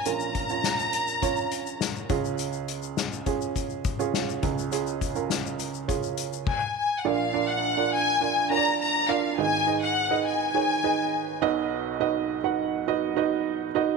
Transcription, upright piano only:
<<
  \new Staff \with { instrumentName = "Upright piano" } { \time 4/4 \key bes \phrygian \tempo 4 = 103 <des' f' bes'>8. <des' f' des''>4 r16 <des' f' des''>4. <des' f' aes'>8~ | <des' f' aes'>4~ <des' f' aes'>16 r16 <des' f' aes'>4 r16 <des' f' aes'>4 r16 | <des' f' aes'>8. <des' f' bes'>4 r16 <des' f' aes'>4 r4 | <d' f' bes' d''>8 <d' f' bes' d''>8. <d' f' bes' d''>8. <d' f' bes' d''>8 <d' f' bes' des'' d''>8. r16 <d' f' bes' d''>8 |
<ees' aes' ces'' ees''>8 <ees' aes' ces'' ees''>8. <ees' aes' ces'' ees''>8. <ees' aes' ces'' des''>8 <ees' aes' ces'' ees''>8. r16 <dis' fis' b' dis''>8~ | <dis' fis' b' dis''>16 r16 <dis' fis' b' dis''>8. <dis' fis' b' fis''>8. <dis' fis' b' dis''>8 <dis' fis' b' dis''>8. r16 <dis' fis' b' dis''>8 | }
  \new Staff \with { instrumentName = "Upright piano" } { \clef bass \time 4/4 \key bes \phrygian <bes,, bes,>2.~ <bes,, bes,>8 <des, des>8~ | <des, des>2.~ <des, des>8 <des, des>8~ | <des, des>2. r4 | <bes,, bes,>1 |
<aes,, aes,>2.~ <aes,, aes,>8 <b,, b,>8~ | <b,, b,>2.~ <b,, b,>8 r8 | }
>>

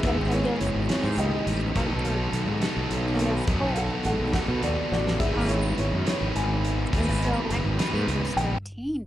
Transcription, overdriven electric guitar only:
\new Staff \with { instrumentName = "Overdriven electric guitar" } { \time 6/8 \key gis \phrygian \tempo 4. = 70 <gis, dis gis b dis' gis'>4. <gis, dis gis b dis' gis'>4. | <b, dis fis b dis' a'>4. <b, dis fis b dis' a'>4. | <b, dis fis b dis' a'>4. <b, dis fis b dis' a'>4. | <gis, dis gis b dis' b'>4. <gis, dis gis b dis' b'>4. |
<gis, dis gis b dis' b'>4. <gis, dis gis b dis' b'>4. | }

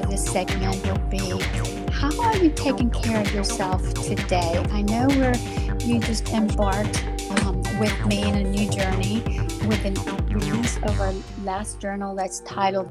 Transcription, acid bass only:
\new Staff \with { instrumentName = "Acid bass" } { \clef bass \time 4/4 \key g \minor \tempo 4 = 130 g,16 r16 bes,16 r16 g16 a,16 bes,16 f,16 r8 bes,16 g,16 g,16 a,16 bes,16 r16 | r16 g,16 r16 g,16 g,16 r16 g,16 g16 r16 g,16 g,16 bes,16 r16 g16 bes16 d16 | g,16 r16 bes,16 r16 g16 a,16 bes,16 f,16 r8 bes,16 g,16 g,16 a,16 bes,16 r16 | r16 g,16 r16 g,16 g,16 r16 g,16 g16 r16 g,16 bes,16 g,16 r8. g16 |
g,16 r16 bes,16 r16 g16 a,16 bes,16 f,16 r8 bes,16 g,16 g,16 a,16 bes,16 r16 | r16 g,16 r16 g,16 g,16 r16 g,16 g16 r16 g,16 d16 g,16 r8 g,8 | r1 | }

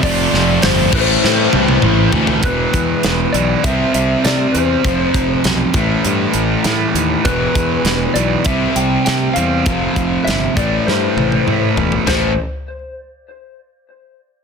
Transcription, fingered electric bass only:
\new Staff \with { instrumentName = "Fingered electric bass" } { \clef bass \time 4/4 \key a \minor \tempo 4 = 100 f,,8 f,,8 g,,8 a,,8 a,8 c,8 a,,8 d,8 | e,,8 e,8 e,,8 b,,8 c,8 c,8 c8 e,8 | f,,8 f,,8 b,,8 a,,8 g,8 a,,8 a,8 dis,8 | e,,8 e,8 e,,8 b,,8 c,8 c,8 c8 e,8 |
f,,8 f,,8 g,,8 a,,8 g,8 a,,8 a,8 e,,8 | a,,8 r2. r8 | }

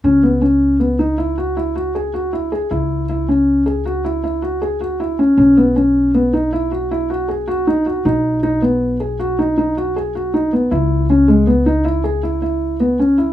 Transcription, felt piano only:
\new Staff \with { instrumentName = "Felt piano" } { \time 7/4 \key cis \minor \tempo 4 = 157 cis'8 b8 cis'4 b8 dis'8 e'8 fis'8 e'8 fis'8 gis'8 fis'8 e'8 gis'8 | e'4 e'8 cis'4 gis'8 fis'8 e'8 e'8 fis'8 gis'8 fis'8 e'8 cis'8 | cis'8 b8 cis'4 b8 dis'8 e'8 fis'8 e'8 fis'8 gis'8 fis'8 dis'8 fis'8 | dis'4 dis'8 b4 gis'8 fis'8 dis'8 dis'8 fis'8 gis'8 fis'8 dis'8 b8 |
e'4 cis'8 gis8 b8 dis'8 e'8 gis'8 e'8 e'4 b8 cis'8 e'8 | }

